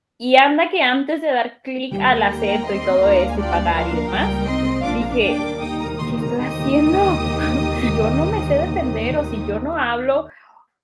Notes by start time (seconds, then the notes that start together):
1.91 D#2 D#3 G3 G4 G5
2.09 G#3 A#3 A#4 G#5
2.27 G3 A#3 G4 G5 A#5
2.47 A#3 A#4
2.64 G3 C4 G4 D#5 C6
2.84 A#3 A#4
3.01 D2 A#3 D4 F4 F5 A#5
3.21 A#3 D4
3.28 G#3 G#5
3.37 G3 D4 F4 D5 G5
3.56 A#3 D4
3.64 F3 F5
3.72 D4 F4 A#4
3.92 A#3 D4
4.09 C#2 G3 D#4 G5
4.28 A#3 C#4
4.45 C2 C4 D#4 D#5 C6
4.64 G#3 C4
4.82 A#1 A#3 D4 F4 F5 D6
5.00 G#3 A#3 D4 A#5
5.10 D4 D6
5.20 D#2 D#3 A#3 D4 G4 G5 D6
5.29 D#3
5.38 D#3 G3 A#4
5.46 D#3
5.54 D#3
5.60 D#3 A#3 D#4 G4 G5 D#6
5.69 D#3
5.78 D#3 G3 A#4 A#5
5.86 D#3
5.94 D#3
5.99 D#3 A#3 G4 C6
6.09 D#3
6.18 D#3 G3 A#4 A#5
6.26 D#3
6.39 D#2 D#3 A#3 D#4 G4 D#5 D#6
6.46 D#3
6.53 D#3
6.60 D#3
6.66 D#3
6.73 D#3
6.80 D#3
6.86 D#3
6.92 D#3
6.99 D#3
7.06 D#3
7.12 D#3
7.19 D#3
7.26 D#3
7.33 D#3
7.40 D#3
7.47 D#3
7.54 D#3
7.60 D#3
7.67 D#3
7.74 D#3
7.81 D#3
7.88 D#3
7.95 D#3
8.02 D#3
8.09 D#3
8.16 D#3
8.23 D#3
8.30 D#3
8.36 D#3
8.43 D#3
8.49 D#3
8.56 D#3
8.63 D#3
8.70 D#3
8.77 D#3
8.83 D#3
8.91 D#3
8.97 D#3
9.04 D#3
9.11 D#3
9.17 D#3
9.24 D#3
9.31 D#3
9.38 D#3